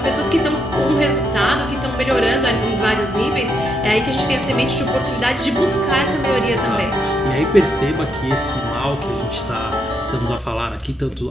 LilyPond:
<<
  \new Staff \with { instrumentName = "Harpsichord" } { \time 3/4 \key e \phrygian \tempo 4 = 87 << { d''8 d''8 a'4 b'8 c''16 d''16 | e''8 fis''8 g''16 e''8 fis''16 g''16 a''8 g''16 | fis''4 d''4 d''4 | \key g \dorian bes'8 c''16 d''16 g''4 g''4 |
d''2 e''4 | } \\ { fis'4 e'4 d'4 | g'2. | d'8 e'8 fis'16 d'8 e'16 fis'16 g'8 fis'16 | g'8 a'8 bes'16 g'8 a'16 bes'16 c''8 bes'16 |
a'2 a'4 | } >> }
  \new Staff \with { instrumentName = "Harpsichord" } { \clef bass \time 3/4 \key e \phrygian << { a16 g8 a16 fis16 g8 a16 b4 | e'8 d'16 c'16 b8 g8 e4 | fis4 a4 g8 fis8 | \key g \dorian bes4 g8 bes4. |
a16 c'16 bes16 a16 g16 a16 bes16 c'16 cis'16 d'16 e'16 cis'16 | } \\ { a,8 b,8 c4 b,4 | g,8 a,8 b,8 d8 c8 b,8 | d8 c8 a,4 b,8 d8 | g8 e8 d4 g,8 a,8 |
d2 a,4 | } >> }
>>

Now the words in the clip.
pessoas que estão com resultado, que estão melhorando em vários níveis, é aí que a gente tem a semente de oportunidade de buscar essa melhoria Exato. também. E aí perceba que esse mal que a gente está estamos a falar aqui, tanto